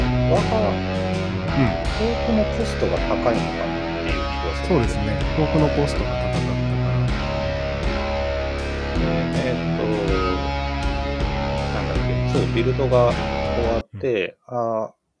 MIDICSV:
0, 0, Header, 1, 4, 480
1, 0, Start_track
1, 0, Key_signature, 4, "minor"
1, 0, Tempo, 748130
1, 1189, Time_signature, 4, 2, 24, 8
1, 8861, End_track
2, 0, Start_track
2, 0, Title_t, "Distorted electric guitar"
2, 0, Program_c, 0, 30
2, 0, Note_on_c, 0, 47, 99
2, 222, Note_off_c, 0, 47, 0
2, 224, Note_on_c, 0, 42, 95
2, 938, Note_off_c, 0, 42, 0
2, 942, Note_on_c, 0, 40, 103
2, 1178, Note_off_c, 0, 40, 0
2, 1182, Note_on_c, 0, 37, 99
2, 1897, Note_off_c, 0, 37, 0
2, 1897, Note_on_c, 0, 40, 109
2, 2614, Note_off_c, 0, 40, 0
2, 2614, Note_on_c, 0, 49, 109
2, 3333, Note_off_c, 0, 49, 0
2, 3339, Note_on_c, 0, 37, 99
2, 3816, Note_off_c, 0, 37, 0
2, 3824, Note_on_c, 0, 47, 102
2, 4539, Note_off_c, 0, 47, 0
2, 4545, Note_on_c, 0, 37, 103
2, 5016, Note_off_c, 0, 37, 0
2, 5024, Note_on_c, 0, 37, 108
2, 5740, Note_off_c, 0, 37, 0
2, 5749, Note_on_c, 0, 40, 102
2, 6463, Note_off_c, 0, 40, 0
2, 6469, Note_on_c, 0, 49, 110
2, 7184, Note_off_c, 0, 49, 0
2, 7187, Note_on_c, 0, 37, 109
2, 7663, Note_off_c, 0, 37, 0
2, 7668, Note_on_c, 0, 47, 113
2, 8384, Note_off_c, 0, 47, 0
2, 8388, Note_on_c, 0, 37, 105
2, 8861, Note_off_c, 0, 37, 0
2, 8861, End_track
3, 0, Start_track
3, 0, Title_t, "Fingered electric bass"
3, 0, Program_c, 1, 33
3, 0, Note_on_c, 1, 35, 96
3, 213, Note_off_c, 1, 35, 0
3, 239, Note_on_c, 1, 30, 95
3, 927, Note_off_c, 1, 30, 0
3, 947, Note_on_c, 1, 28, 98
3, 1171, Note_off_c, 1, 28, 0
3, 1184, Note_on_c, 1, 25, 92
3, 1879, Note_off_c, 1, 25, 0
3, 1902, Note_on_c, 1, 28, 97
3, 2598, Note_off_c, 1, 28, 0
3, 2622, Note_on_c, 1, 37, 94
3, 3319, Note_off_c, 1, 37, 0
3, 3345, Note_on_c, 1, 25, 105
3, 3800, Note_off_c, 1, 25, 0
3, 3821, Note_on_c, 1, 35, 95
3, 4519, Note_off_c, 1, 35, 0
3, 4543, Note_on_c, 1, 25, 98
3, 5000, Note_off_c, 1, 25, 0
3, 5023, Note_on_c, 1, 25, 99
3, 5721, Note_off_c, 1, 25, 0
3, 5748, Note_on_c, 1, 28, 91
3, 6444, Note_off_c, 1, 28, 0
3, 6467, Note_on_c, 1, 37, 97
3, 7164, Note_off_c, 1, 37, 0
3, 7188, Note_on_c, 1, 25, 99
3, 7645, Note_off_c, 1, 25, 0
3, 7667, Note_on_c, 1, 35, 100
3, 8366, Note_off_c, 1, 35, 0
3, 8389, Note_on_c, 1, 25, 89
3, 8846, Note_off_c, 1, 25, 0
3, 8861, End_track
4, 0, Start_track
4, 0, Title_t, "Drums"
4, 224, Note_on_c, 9, 49, 63
4, 238, Note_on_c, 9, 38, 120
4, 288, Note_off_c, 9, 49, 0
4, 302, Note_off_c, 9, 38, 0
4, 599, Note_on_c, 9, 38, 37
4, 663, Note_off_c, 9, 38, 0
4, 722, Note_on_c, 9, 38, 67
4, 786, Note_off_c, 9, 38, 0
4, 829, Note_on_c, 9, 48, 69
4, 893, Note_off_c, 9, 48, 0
4, 949, Note_on_c, 9, 45, 97
4, 1013, Note_off_c, 9, 45, 0
4, 1070, Note_on_c, 9, 43, 104
4, 1134, Note_off_c, 9, 43, 0
4, 1185, Note_on_c, 9, 36, 92
4, 1185, Note_on_c, 9, 49, 60
4, 1185, Note_on_c, 9, 57, 122
4, 1249, Note_off_c, 9, 49, 0
4, 1249, Note_off_c, 9, 57, 0
4, 1250, Note_off_c, 9, 36, 0
4, 1669, Note_on_c, 9, 49, 59
4, 1733, Note_off_c, 9, 49, 0
4, 1904, Note_on_c, 9, 36, 93
4, 1968, Note_off_c, 9, 36, 0
4, 2143, Note_on_c, 9, 49, 63
4, 2157, Note_on_c, 9, 38, 112
4, 2207, Note_off_c, 9, 49, 0
4, 2221, Note_off_c, 9, 38, 0
4, 2622, Note_on_c, 9, 36, 101
4, 2623, Note_on_c, 9, 49, 60
4, 2686, Note_off_c, 9, 36, 0
4, 2687, Note_off_c, 9, 49, 0
4, 3102, Note_on_c, 9, 36, 97
4, 3103, Note_on_c, 9, 49, 54
4, 3166, Note_off_c, 9, 36, 0
4, 3167, Note_off_c, 9, 49, 0
4, 3342, Note_on_c, 9, 36, 102
4, 3406, Note_off_c, 9, 36, 0
4, 3581, Note_on_c, 9, 49, 63
4, 3645, Note_off_c, 9, 49, 0
4, 3822, Note_on_c, 9, 36, 97
4, 3886, Note_off_c, 9, 36, 0
4, 4059, Note_on_c, 9, 49, 65
4, 4073, Note_on_c, 9, 38, 117
4, 4123, Note_off_c, 9, 49, 0
4, 4137, Note_off_c, 9, 38, 0
4, 4543, Note_on_c, 9, 36, 104
4, 4544, Note_on_c, 9, 49, 63
4, 4608, Note_off_c, 9, 36, 0
4, 4608, Note_off_c, 9, 49, 0
4, 5024, Note_on_c, 9, 36, 103
4, 5024, Note_on_c, 9, 49, 58
4, 5088, Note_off_c, 9, 36, 0
4, 5088, Note_off_c, 9, 49, 0
4, 5507, Note_on_c, 9, 49, 67
4, 5571, Note_off_c, 9, 49, 0
4, 5745, Note_on_c, 9, 36, 98
4, 5809, Note_off_c, 9, 36, 0
4, 5983, Note_on_c, 9, 49, 60
4, 5997, Note_on_c, 9, 38, 115
4, 6047, Note_off_c, 9, 49, 0
4, 6061, Note_off_c, 9, 38, 0
4, 6360, Note_on_c, 9, 38, 33
4, 6424, Note_off_c, 9, 38, 0
4, 6466, Note_on_c, 9, 49, 54
4, 6467, Note_on_c, 9, 36, 116
4, 6530, Note_off_c, 9, 49, 0
4, 6532, Note_off_c, 9, 36, 0
4, 6944, Note_on_c, 9, 49, 56
4, 6947, Note_on_c, 9, 36, 101
4, 7009, Note_off_c, 9, 49, 0
4, 7012, Note_off_c, 9, 36, 0
4, 7188, Note_on_c, 9, 36, 100
4, 7253, Note_off_c, 9, 36, 0
4, 7427, Note_on_c, 9, 49, 59
4, 7491, Note_off_c, 9, 49, 0
4, 7670, Note_on_c, 9, 36, 102
4, 7734, Note_off_c, 9, 36, 0
4, 7909, Note_on_c, 9, 49, 63
4, 7923, Note_on_c, 9, 38, 116
4, 7973, Note_off_c, 9, 49, 0
4, 7987, Note_off_c, 9, 38, 0
4, 8282, Note_on_c, 9, 38, 35
4, 8346, Note_off_c, 9, 38, 0
4, 8402, Note_on_c, 9, 38, 65
4, 8466, Note_off_c, 9, 38, 0
4, 8631, Note_on_c, 9, 45, 91
4, 8695, Note_off_c, 9, 45, 0
4, 8750, Note_on_c, 9, 43, 98
4, 8814, Note_off_c, 9, 43, 0
4, 8861, End_track
0, 0, End_of_file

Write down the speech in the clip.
ワーカー、うん、フォークのコストが高いのかなっていう気がするそうですね。フォークのコストが高かったから。うん。うん。で、えーっと、なんだっけ、そう、ビルドが終わって、ああ、